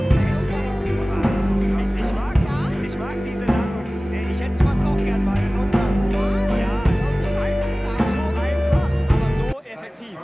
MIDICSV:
0, 0, Header, 1, 7, 480
1, 0, Start_track
1, 0, Tempo, 749064
1, 71, Time_signature, 12, 3, 24, 8
1, 6104, End_track
2, 0, Start_track
2, 0, Title_t, "Overdriven electric guitar"
2, 0, Program_c, 0, 29
2, 0, Note_on_c, 0, 72, 83
2, 75, Note_off_c, 0, 72, 0
2, 88, Note_on_c, 0, 69, 78
2, 313, Note_off_c, 0, 69, 0
2, 325, Note_on_c, 0, 67, 97
2, 784, Note_off_c, 0, 67, 0
2, 3935, Note_on_c, 0, 74, 114
2, 4157, Note_off_c, 0, 74, 0
2, 4171, Note_on_c, 0, 70, 91
2, 4395, Note_off_c, 0, 70, 0
2, 4409, Note_on_c, 0, 69, 107
2, 4633, Note_off_c, 0, 69, 0
2, 4649, Note_on_c, 0, 74, 84
2, 4874, Note_off_c, 0, 74, 0
2, 4891, Note_on_c, 0, 70, 82
2, 5115, Note_off_c, 0, 70, 0
2, 5131, Note_on_c, 0, 69, 90
2, 5355, Note_off_c, 0, 69, 0
2, 5367, Note_on_c, 0, 74, 112
2, 5593, Note_off_c, 0, 74, 0
2, 5608, Note_on_c, 0, 70, 104
2, 5834, Note_off_c, 0, 70, 0
2, 5852, Note_on_c, 0, 69, 84
2, 6076, Note_off_c, 0, 69, 0
2, 6104, End_track
3, 0, Start_track
3, 0, Title_t, "Saxophone section"
3, 0, Program_c, 1, 65
3, 74, Note_on_c, 1, 65, 70
3, 77, Note_on_c, 1, 59, 72
3, 5718, Note_off_c, 1, 59, 0
3, 5718, Note_off_c, 1, 65, 0
3, 5827, Note_on_c, 1, 63, 81
3, 5827, Note_on_c, 1, 67, 74
3, 6104, Note_off_c, 1, 63, 0
3, 6104, Note_off_c, 1, 67, 0
3, 6104, End_track
4, 0, Start_track
4, 0, Title_t, "Clean electric guitar"
4, 0, Program_c, 2, 27
4, 66, Note_on_c, 2, 55, 73
4, 70, Note_on_c, 2, 59, 77
4, 73, Note_on_c, 2, 65, 84
4, 77, Note_on_c, 2, 69, 85
4, 212, Note_off_c, 2, 55, 0
4, 215, Note_off_c, 2, 59, 0
4, 216, Note_off_c, 2, 65, 0
4, 218, Note_off_c, 2, 69, 0
4, 790, Note_on_c, 2, 69, 67
4, 794, Note_on_c, 2, 65, 67
4, 798, Note_on_c, 2, 59, 67
4, 799, Note_on_c, 2, 55, 55
4, 934, Note_off_c, 2, 69, 0
4, 936, Note_off_c, 2, 65, 0
4, 938, Note_off_c, 2, 59, 0
4, 939, Note_off_c, 2, 55, 0
4, 2228, Note_on_c, 2, 69, 72
4, 2233, Note_on_c, 2, 65, 71
4, 2236, Note_on_c, 2, 55, 63
4, 2236, Note_on_c, 2, 59, 73
4, 2374, Note_off_c, 2, 69, 0
4, 2376, Note_off_c, 2, 65, 0
4, 2377, Note_off_c, 2, 55, 0
4, 2378, Note_off_c, 2, 59, 0
4, 3670, Note_on_c, 2, 69, 68
4, 3674, Note_on_c, 2, 65, 82
4, 3677, Note_on_c, 2, 59, 70
4, 3681, Note_on_c, 2, 55, 68
4, 3815, Note_off_c, 2, 69, 0
4, 3817, Note_off_c, 2, 65, 0
4, 3818, Note_off_c, 2, 59, 0
4, 3820, Note_off_c, 2, 55, 0
4, 5114, Note_on_c, 2, 69, 80
4, 5115, Note_on_c, 2, 65, 60
4, 5119, Note_on_c, 2, 59, 64
4, 5123, Note_on_c, 2, 55, 56
4, 5257, Note_off_c, 2, 69, 0
4, 5258, Note_off_c, 2, 65, 0
4, 5260, Note_off_c, 2, 59, 0
4, 5262, Note_off_c, 2, 55, 0
4, 5829, Note_on_c, 2, 53, 85
4, 5833, Note_on_c, 2, 57, 84
4, 5834, Note_on_c, 2, 63, 78
4, 5836, Note_on_c, 2, 67, 87
4, 5975, Note_off_c, 2, 53, 0
4, 5977, Note_off_c, 2, 57, 0
4, 5978, Note_off_c, 2, 63, 0
4, 5979, Note_off_c, 2, 67, 0
4, 6104, End_track
5, 0, Start_track
5, 0, Title_t, "Tonewheel organ"
5, 0, Program_c, 3, 16
5, 72, Note_on_c, 3, 55, 61
5, 73, Note_on_c, 3, 59, 58
5, 74, Note_on_c, 3, 54, 59
5, 75, Note_on_c, 3, 69, 61
5, 295, Note_off_c, 3, 55, 0
5, 296, Note_off_c, 3, 69, 0
5, 299, Note_off_c, 3, 59, 0
5, 301, Note_on_c, 3, 65, 73
5, 303, Note_on_c, 3, 55, 60
5, 303, Note_on_c, 3, 69, 68
5, 306, Note_on_c, 3, 59, 64
5, 313, Note_off_c, 3, 54, 0
5, 2921, Note_off_c, 3, 55, 0
5, 2921, Note_off_c, 3, 65, 0
5, 2922, Note_off_c, 3, 69, 0
5, 2923, Note_off_c, 3, 59, 0
5, 2946, Note_on_c, 3, 65, 65
5, 2946, Note_on_c, 3, 81, 74
5, 2947, Note_on_c, 3, 55, 65
5, 2947, Note_on_c, 3, 59, 64
5, 5804, Note_off_c, 3, 65, 0
5, 5804, Note_off_c, 3, 81, 0
5, 5805, Note_off_c, 3, 55, 0
5, 5805, Note_off_c, 3, 59, 0
5, 5832, Note_on_c, 3, 78, 58
5, 5833, Note_on_c, 3, 58, 68
5, 5834, Note_on_c, 3, 52, 72
5, 5836, Note_on_c, 3, 55, 67
5, 6073, Note_off_c, 3, 52, 0
5, 6073, Note_off_c, 3, 58, 0
5, 6073, Note_off_c, 3, 78, 0
5, 6075, Note_off_c, 3, 55, 0
5, 6080, Note_on_c, 3, 65, 77
5, 6081, Note_on_c, 3, 63, 80
5, 6082, Note_on_c, 3, 69, 74
5, 6083, Note_on_c, 3, 55, 67
5, 6104, Note_off_c, 3, 55, 0
5, 6104, Note_off_c, 3, 63, 0
5, 6104, Note_off_c, 3, 65, 0
5, 6104, Note_off_c, 3, 69, 0
5, 6104, End_track
6, 0, Start_track
6, 0, Title_t, "Upright bass"
6, 0, Program_c, 4, 32
6, 0, Note_on_c, 4, 43, 97
6, 68, Note_on_c, 4, 31, 102
6, 77, Note_off_c, 4, 43, 0
6, 524, Note_off_c, 4, 31, 0
6, 547, Note_on_c, 4, 31, 92
6, 770, Note_off_c, 4, 31, 0
6, 788, Note_on_c, 4, 31, 98
6, 1484, Note_off_c, 4, 31, 0
6, 1507, Note_on_c, 4, 31, 82
6, 2204, Note_off_c, 4, 31, 0
6, 2228, Note_on_c, 4, 38, 91
6, 2947, Note_on_c, 4, 31, 113
6, 2957, Note_off_c, 4, 38, 0
6, 3404, Note_off_c, 4, 31, 0
6, 3424, Note_on_c, 4, 31, 101
6, 3648, Note_off_c, 4, 31, 0
6, 3664, Note_on_c, 4, 31, 98
6, 4362, Note_off_c, 4, 31, 0
6, 4389, Note_on_c, 4, 31, 89
6, 5085, Note_off_c, 4, 31, 0
6, 5107, Note_on_c, 4, 38, 99
6, 5832, Note_on_c, 4, 29, 110
6, 5841, Note_off_c, 4, 38, 0
6, 6104, Note_off_c, 4, 29, 0
6, 6104, End_track
7, 0, Start_track
7, 0, Title_t, "Drums"
7, 67, Note_on_c, 9, 51, 89
7, 69, Note_on_c, 9, 36, 112
7, 131, Note_off_c, 9, 51, 0
7, 133, Note_off_c, 9, 36, 0
7, 305, Note_on_c, 9, 51, 58
7, 369, Note_off_c, 9, 51, 0
7, 549, Note_on_c, 9, 51, 66
7, 613, Note_off_c, 9, 51, 0
7, 789, Note_on_c, 9, 51, 82
7, 796, Note_on_c, 9, 38, 101
7, 853, Note_off_c, 9, 51, 0
7, 860, Note_off_c, 9, 38, 0
7, 1031, Note_on_c, 9, 51, 61
7, 1096, Note_off_c, 9, 51, 0
7, 1272, Note_on_c, 9, 51, 66
7, 1279, Note_on_c, 9, 38, 30
7, 1336, Note_off_c, 9, 51, 0
7, 1343, Note_off_c, 9, 38, 0
7, 1508, Note_on_c, 9, 36, 113
7, 1508, Note_on_c, 9, 51, 86
7, 1572, Note_off_c, 9, 51, 0
7, 1573, Note_off_c, 9, 36, 0
7, 1749, Note_on_c, 9, 51, 55
7, 1813, Note_off_c, 9, 51, 0
7, 1986, Note_on_c, 9, 51, 58
7, 2050, Note_off_c, 9, 51, 0
7, 2226, Note_on_c, 9, 51, 84
7, 2233, Note_on_c, 9, 38, 110
7, 2290, Note_off_c, 9, 51, 0
7, 2297, Note_off_c, 9, 38, 0
7, 2470, Note_on_c, 9, 51, 62
7, 2534, Note_off_c, 9, 51, 0
7, 2712, Note_on_c, 9, 51, 63
7, 2776, Note_off_c, 9, 51, 0
7, 2950, Note_on_c, 9, 36, 104
7, 2951, Note_on_c, 9, 51, 86
7, 3014, Note_off_c, 9, 36, 0
7, 3015, Note_off_c, 9, 51, 0
7, 3192, Note_on_c, 9, 51, 67
7, 3256, Note_off_c, 9, 51, 0
7, 3433, Note_on_c, 9, 51, 69
7, 3497, Note_off_c, 9, 51, 0
7, 3669, Note_on_c, 9, 51, 83
7, 3676, Note_on_c, 9, 38, 113
7, 3733, Note_off_c, 9, 51, 0
7, 3740, Note_off_c, 9, 38, 0
7, 3913, Note_on_c, 9, 51, 62
7, 3977, Note_off_c, 9, 51, 0
7, 4155, Note_on_c, 9, 51, 67
7, 4162, Note_on_c, 9, 38, 33
7, 4219, Note_off_c, 9, 51, 0
7, 4226, Note_off_c, 9, 38, 0
7, 4392, Note_on_c, 9, 36, 117
7, 4394, Note_on_c, 9, 51, 100
7, 4456, Note_off_c, 9, 36, 0
7, 4458, Note_off_c, 9, 51, 0
7, 4638, Note_on_c, 9, 51, 68
7, 4702, Note_off_c, 9, 51, 0
7, 4877, Note_on_c, 9, 51, 66
7, 4941, Note_off_c, 9, 51, 0
7, 5116, Note_on_c, 9, 51, 89
7, 5123, Note_on_c, 9, 38, 103
7, 5180, Note_off_c, 9, 51, 0
7, 5187, Note_off_c, 9, 38, 0
7, 5355, Note_on_c, 9, 51, 65
7, 5419, Note_off_c, 9, 51, 0
7, 5592, Note_on_c, 9, 36, 83
7, 5592, Note_on_c, 9, 51, 61
7, 5656, Note_off_c, 9, 36, 0
7, 5656, Note_off_c, 9, 51, 0
7, 5832, Note_on_c, 9, 36, 105
7, 5833, Note_on_c, 9, 51, 86
7, 5897, Note_off_c, 9, 36, 0
7, 5897, Note_off_c, 9, 51, 0
7, 6076, Note_on_c, 9, 51, 62
7, 6104, Note_off_c, 9, 51, 0
7, 6104, End_track
0, 0, End_of_file